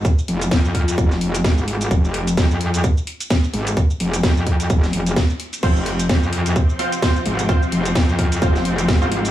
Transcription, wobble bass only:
X:1
M:4/4
L:1/8
Q:"Swing 16ths" 1/4=129
K:Fm
V:1 name="Wobble bass" clef=bass
z F,,, F,,2 F,,,2 A,,,2 | F,,,2 F,,2 z3 A,,, | z F,,, F,,2 F,,, F,,, z2 | F,,,2 F,,2 z3 A,,, |
z F,,, F,,2 F,,,2 A,,,2 |]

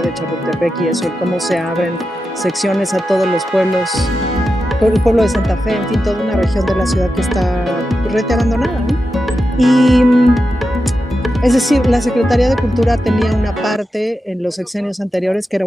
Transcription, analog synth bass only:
X:1
M:4/4
L:1/16
Q:"Swing 16ths" 1/4=122
K:C#m
V:1 name="Analog synth bass" clef=bass
z16 | z16 | C,, z2 C,, z C,, C,,4 C,, B,,,2 G,,, z2 | C,, z2 C,, z C,, C,,4 C,, B,,,2 G,,, z2 |
C,, z2 C,, z C,, C,,4 C,, B,,,2 G,,, z2 | C,, z2 C,, z C,, C,,4 C,, B,,, z3 C,, | F,, z2 F,, z F,, F,,4 F,, E,,2 C,, z2 |]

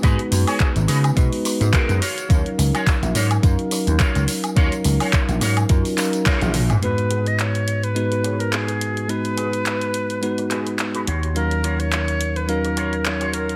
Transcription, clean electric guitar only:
X:1
M:4/4
L:1/16
Q:"Swing 16ths" 1/4=106
K:Abdor
V:1 name="Clean electric guitar"
[GAc] z2 [GAd] z2 [GAc] z4 z [GAB]2 [FGd]2- | [FGd] z2 [FGd] z2 [FGd] z4 z [FGd]2 z2 | [FGd] z2 [FGd] z2 [FGd] z4 z [FGd]2 z2 | z2 [GAc] z6 z [GAd] z2 [GAc]3 |
z2 [GAc] z6 z [GAc] z2 [GAc] [FGd]2- | [FGd] z [FGd] z6 z [FGd] z2 [FGd]3 |]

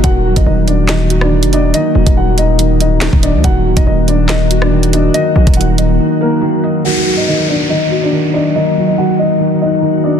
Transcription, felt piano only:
X:1
M:4/4
L:1/8
Q:1/4=141
K:Ebm
V:1 name="Felt piano" clef=bass
E, G, E,2 E, G E, e | E, G, E,2 E, E E, e | E, G, E,2 E, G E, e | E, G, E,2 E, E E, e |
E, G, E,2 E, G E, e | E, G, E,2 E, E E, e |]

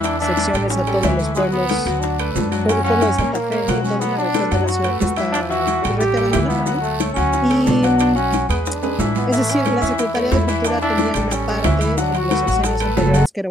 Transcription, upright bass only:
X:1
M:4/4
L:1/8
Q:1/4=181
K:A
V:1 name="Upright bass" clef=bass
E,,3 A,,,3 D,,2- | D,,3 D,,3 F,,2- | F,,3 ^A,,3 B,,2- | B,,3 F,,3 E,,2- |
E,,3 A,,,3 D,,2- | D,,3 D,,3 B,,,2- | B,,,3 E,,3 A,,,2- | A,,,3 E,,3 E,,2- |
E,,3 A,,,3 D,,2- | D,,3 A,,,3 F,,,2 |]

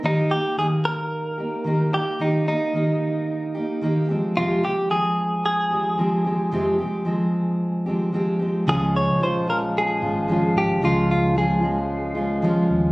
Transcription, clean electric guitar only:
X:1
M:4/4
L:1/8
Q:"Swing 16ths" 1/4=111
K:Dblyd
V:1 name="Clean electric guitar"
E G A B4 G | E E6 z | F G A2 A4- | A6 z2 |
A d c B A3 G | F F A4- A z |]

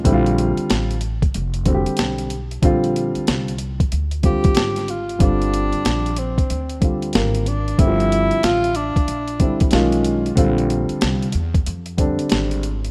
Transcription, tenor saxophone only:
X:1
M:4/4
L:1/8
Q:"Swing 16ths" 1/4=93
K:Bblyd
V:1 name="Tenor saxophone"
z8 | z4 z G2 F | D3 C2 z B, D | E2 F D3 z2 |
z8 |]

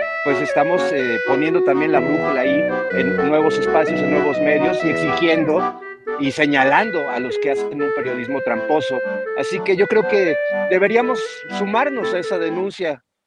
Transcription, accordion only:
X:1
M:2/4
L:1/8
Q:1/4=122
K:Em
V:1 name="Accordion"
z [^C,^A,^CF] z [C,A,CF] | z [B,^DF] z [B,DF] | z [B,EG] z [B,EG] | z [A,CF] z [A,CF] |
z [B,EF] z [B,^DF] | z [B,EG] z [B,EG] | [K:G] z [B,DG] z [B,DG] | z [^G,B,E] z [G,B,E] |
z [A,CE] z [A,CE] | z [G,A,D] z [F,A,D] | z [G,B,D] z [G,B,D] | z [G,B,E] z [G,B,E] |
z [A,CE] z [A,CE] |]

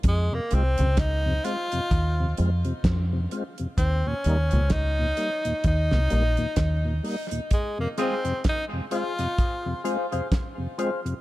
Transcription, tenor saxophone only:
X:1
M:4/4
L:1/16
Q:"Swing 16ths" 1/4=64
K:Fm
V:1 name="Tenor saxophone"
A, B, C2 E2 F4 z6 | C D3 E4 E6 z2 | A, B, C2 E2 F4 z6 |]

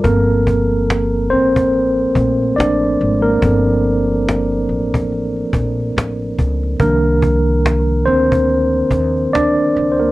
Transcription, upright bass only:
X:1
M:4/4
L:1/8
Q:"Swing 16ths" 1/4=71
K:Gm
V:1 name="Upright bass" clef=bass
G,,,3 A,,,2 B,,, A,,, _A,,, | G,,,3 A,,,2 B,,, A,,, ^C,, | C,,3 D,,2 E,, D,, ^C,, |]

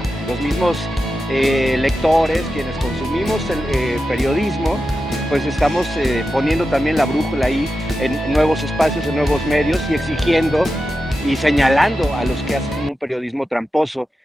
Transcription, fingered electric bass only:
X:1
M:4/4
L:1/8
Q:1/4=130
K:A
V:1 name="Fingered electric bass" clef=bass
A,,, A,,, A,,, A,,, A,,,2 A,,, F,,, | E,,, E,,, E,,, E,,, E,,,2 E,,, E,,, | C,, C,, C,, C,, C,,2 C,, C,, | A,,, A,,, A,,, A,,, A,,,2 A,,, A,,, |
A,,, A,,, A,,, A,,, A,,,2 A,,, ^D,, | E,,, E,,, E,,, E,,, E,,,2 E,,, E,,, | C,, C,, C,, C,, C,,2 C,, C,, |]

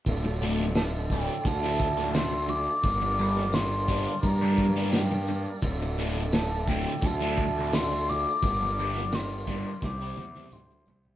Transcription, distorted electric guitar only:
X:1
M:4/4
L:1/16
Q:1/4=86
K:Dm
V:1 name="Distorted electric guitar" clef=bass
z2 [D,,A,,D,] z3 [D,,A,,D,] z2 [D,,A,,D,] z [D,,A,,D,] z4 | z2 [G,,D,G,] z3 [G,,D,G,] z2 [G,,D,G,] z [G,,D,G,] z4 | z2 [D,,A,,D,] z3 [D,,A,,D,] z2 [D,,A,,D,] z [D,,A,,D,] z4 | z2 [G,,D,G,] z3 [G,,D,G,] z2 [C,G,C] z [C,G,C] z4 |]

